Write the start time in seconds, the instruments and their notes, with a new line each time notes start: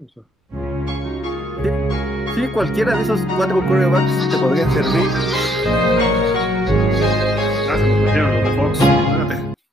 0.52 double bass section C#2, cello section C#3, timpani C#3, harp C#3, viola section C#4, clarinet F4
0.70 harp G#3
0.87 harp G#4, violin section F5 G#5 C#6
1.05 harp G#3, viola section D#4, clarinet F#4
1.23 harp A#3, viola section F4, clarinet G#4, violin section F5 G#5 C#6
1.40 harp G#3
1.57 double bass section C#2, harp C#3, cello section C#3, viola section G#4, clarinet C#5
1.74 harp C#4
1.90 viola section F#4, harp G#4, clarinet A#4, violin section F5 G#5 C#6
2.09 harp G#3
2.26 harp A#3, viola section F4, clarinet G#4, violin section F5 G#5 C#6
2.43 harp G#3
2.59 double bass section C#2, harp C#3, cello section C#3, viola section F#4, clarinet A#4
2.76 harp F#3
2.93 harp D#4, viola section F4, clarinet G#4, violin section D#5 F#5 A#5
3.11 harp F#3
3.28 harp G#3, viola section D#4, clarinet F#4, violin section D#5 F#5 A#5
3.46 harp F#3
3.61 double bass section C#2, cello section C#3, harp C#3, viola section F#4, clarinet A#4
3.78 harp C#4
3.95 viola section D#4, harp D#4, clarinet F#4, violin section D#5 F#5 A#5
4.13 harp F#3
4.31 harp G#3, violin section D#5 F#5 A#5
4.47 harp F#3
4.63 double bass section C2, cello section C3, harp C3, viola section D#4, clarinet G#4
4.81 harp G#3
4.98 harp D#4, violin section D#5 G#5 C6
5.15 harp G#3, viola section F#4, clarinet A#4
5.33 harp A#3, viola section G#4, clarinet C5, violin section D#5 G#5 C6
5.50 harp G#3
5.65 double bass section A#1, cello section A#2, harp A#2, viola section C5, clarinet D#5
5.82 harp F#3
5.99 harp F#4, viola section A#4, clarinet C#5, violin section F#5 C#6
6.17 harp F#3
6.34 harp G#3, viola section F#4, clarinet A#4, violin section F#5 C#6
6.51 harp F#3
6.67 double bass section G#1, timpani G#2, harp G#2, cello section G#2, viola section G#4, clarinet C#5
6.84 harp G#3
7.01 harp F4, viola section C5, clarinet D#5, violin section F5 G#5
7.20 harp G#3
7.37 harp A#3, viola section G#4, clarinet C#5, violin section F5 G#5
7.55 harp G#3
7.71 double bass section G#1, harp G#2, timpani G#2, cello section G#2, viola section G#4, clarinet C5
7.79 timpani G#2
7.86 timpani G#2, harp G#3
7.94 timpani G#2
8.02 timpani G#2
8.06 timpani G#2, harp F#4, viola section C5, clarinet D#5, violin section D#5 F#5 G#5
8.17 timpani G#2
8.25 timpani G#2, harp G#3
8.34 timpani G#2
8.42 timpani G#2, harp A#3, viola section G#4, clarinet C5, violin section D#5 F#5 G#5
8.50 timpani G#2
8.58 timpani G#2
8.62 timpani G#2, harp G#3
8.74 harp C#3 G#3
8.79 double bass section C#2, timpani C#3, cello section C#3, harp C#4 G#4, violin section C#4 F4 G#4, viola section F4, clarinet F5
8.84 harp C#5